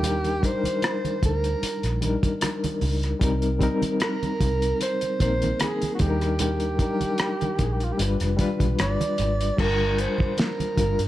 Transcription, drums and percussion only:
0.03 closed hi-hat, muted conga, low conga
0.24 closed hi-hat, muted conga
0.43 kick, closed hi-hat
0.64 closed hi-hat, high conga
0.82 cross-stick, closed hi-hat, muted conga
1.05 closed hi-hat, high conga
1.22 kick, closed hi-hat, low conga
1.44 closed hi-hat
1.62 closed hi-hat, muted conga
1.83 cross-stick, closed hi-hat
2.02 closed hi-hat, high conga
2.23 kick, closed hi-hat, high conga
2.41 cross-stick, closed hi-hat, muted conga, high conga
2.64 closed hi-hat, muted conga, high conga
2.81 open hi-hat, low conga
3.03 cross-stick, closed hi-hat
3.21 kick, closed hi-hat, muted conga, low conga
3.42 closed hi-hat
3.61 kick, closed hi-hat
3.82 closed hi-hat, high conga
4.00 cross-stick, closed hi-hat, muted conga
4.23 closed hi-hat, muted conga, high conga
4.41 kick, closed hi-hat, low conga
4.62 closed hi-hat
4.80 closed hi-hat, muted conga
5.01 closed hi-hat, muted conga
5.20 kick, closed hi-hat, high conga
5.42 closed hi-hat, high conga
5.60 cross-stick, closed hi-hat, muted conga, high conga
5.82 closed hi-hat, high conga
5.99 kick, closed hi-hat, low conga
6.21 cross-stick, closed hi-hat
6.39 closed hi-hat, muted conga, low conga
6.60 closed hi-hat
6.79 kick, closed hi-hat
7.01 closed hi-hat, high conga
7.18 cross-stick, closed hi-hat, muted conga
7.41 closed hi-hat, muted conga, high conga
7.59 kick, closed hi-hat, low conga
7.80 closed hi-hat
7.99 closed hi-hat, muted conga
8.20 cross-stick, closed hi-hat, muted conga
8.39 kick, closed hi-hat, high conga
8.60 kick, closed hi-hat, high conga
8.79 cross-stick, closed hi-hat, muted conga, high conga
9.01 closed hi-hat, muted conga, high conga
9.18 closed hi-hat, low conga
9.41 closed hi-hat
9.58 kick, crash, muted conga
9.79 muted conga
9.98 closed hi-hat
10.18 kick, high conga
10.37 snare, closed hi-hat, muted conga
10.60 closed hi-hat, muted conga, high conga
10.78 kick, closed hi-hat, low conga
10.99 closed hi-hat

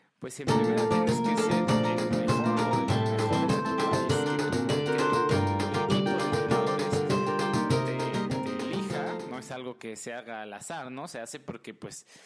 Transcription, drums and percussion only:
0.49 pandeiro
0.64 pandeiro
0.78 pandeiro
0.92 pandeiro
1.09 pandeiro
1.24 pandeiro
1.38 pandeiro
1.51 pandeiro
1.69 pandeiro
1.85 pandeiro
1.98 pandeiro
2.13 pandeiro
2.29 pandeiro
2.46 pandeiro
2.59 pandeiro
2.73 pandeiro
2.90 pandeiro
3.06 pandeiro
3.19 pandeiro
3.33 pandeiro
3.50 pandeiro
3.66 pandeiro
3.80 pandeiro
3.93 pandeiro
4.10 pandeiro
4.26 pandeiro
4.39 pandeiro
4.52 pandeiro
4.70 pandeiro
4.86 pandeiro
4.99 pandeiro
5.13 pandeiro
5.31 pandeiro
5.47 pandeiro
5.60 pandeiro
5.74 pandeiro
5.91 pandeiro
6.07 pandeiro
6.20 pandeiro
6.33 pandeiro
6.51 pandeiro
6.67 pandeiro
6.79 pandeiro
6.93 pandeiro
7.10 pandeiro
7.26 pandeiro
7.39 pandeiro
7.53 pandeiro
7.70 pandeiro
7.87 pandeiro
7.99 pandeiro
8.14 pandeiro
8.31 pandeiro
8.46 pandeiro
8.59 pandeiro
8.73 pandeiro
8.90 pandeiro
9.06 pandeiro
9.19 pandeiro
9.34 pandeiro
9.51 pandeiro
9.67 pandeiro
9.79 pandeiro
9.94 pandeiro

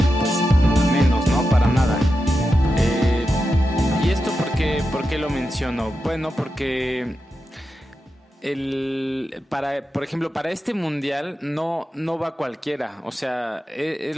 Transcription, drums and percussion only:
0.00 kick
0.25 open hi-hat
0.51 kick
0.64 high conga
0.76 open hi-hat
1.00 kick, snare
1.26 open hi-hat, high conga
1.51 kick
1.65 low conga
1.77 kick, open hi-hat
1.89 high conga
2.01 kick, snare
2.27 open hi-hat
2.52 kick
2.65 high conga
2.78 open hi-hat
3.02 kick, snare
3.28 open hi-hat, high conga
3.53 kick
3.78 open hi-hat
3.92 high conga
4.03 kick, snare
4.29 open hi-hat
4.54 kick
4.66 high conga
4.79 open hi-hat
5.04 kick, snare
5.29 open hi-hat, high conga
5.55 kick
5.80 kick, open hi-hat
5.93 high conga
6.04 kick, snare
6.30 open hi-hat
6.56 kick
6.68 high conga
6.80 open hi-hat
7.05 kick, snare
7.31 open hi-hat, high conga
7.56 kick
7.81 open hi-hat
7.94 high conga
8.06 kick, snare
8.32 open hi-hat
8.57 kick
8.70 high conga
8.82 open hi-hat
9.07 kick, snare
9.32 open hi-hat, high conga
9.58 kick, open hi-hat
9.83 kick, open hi-hat
9.96 high conga
10.07 kick, snare
10.33 open hi-hat

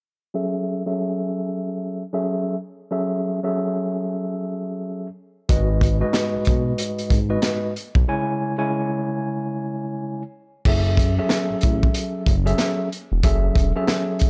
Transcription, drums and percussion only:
5.49 kick, closed hi-hat
5.81 kick, closed hi-hat
6.13 snare, closed hi-hat
6.45 kick, closed hi-hat
6.78 closed hi-hat
6.98 closed hi-hat
7.10 kick, closed hi-hat
7.42 snare, closed hi-hat
7.76 closed hi-hat
7.95 kick
10.65 kick, crash
10.97 kick, closed hi-hat
11.29 snare, closed hi-hat
11.61 kick, closed hi-hat
11.83 kick
11.94 closed hi-hat
12.26 kick, closed hi-hat
12.47 closed hi-hat
12.58 snare, closed hi-hat
12.92 closed hi-hat
13.23 kick, closed hi-hat
13.55 kick, closed hi-hat
13.87 snare, closed hi-hat
14.19 kick, closed hi-hat

